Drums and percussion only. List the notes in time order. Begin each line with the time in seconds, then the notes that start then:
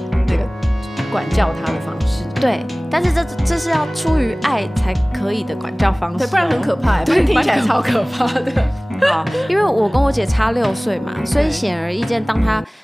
0.13 kick
0.28 kick, closed hi-hat
0.63 kick, closed hi-hat
0.97 snare, closed hi-hat
1.31 kick, closed hi-hat
1.66 closed hi-hat
2.00 kick, closed hi-hat
2.36 snare, closed hi-hat
2.69 closed hi-hat
3.04 kick, closed hi-hat
3.39 kick, closed hi-hat
3.73 snare, closed hi-hat
4.07 kick, closed hi-hat
4.42 closed hi-hat
4.76 kick, closed hi-hat
4.95 kick, closed hi-hat
5.80 kick
6.51 snare
6.84 kick
7.18 kick
7.88 snare
8.56 kick
9.27 snare
9.94 kick
10.28 kick
10.64 snare
11.32 kick
12.03 snare
12.35 kick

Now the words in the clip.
那个管教他的方式。对，但是这这是要出于爱才可以的管教方式、不然很可怕，不然，听起来超可怕的。好， 因为我跟我姐差六岁嘛，所以显而易见，当她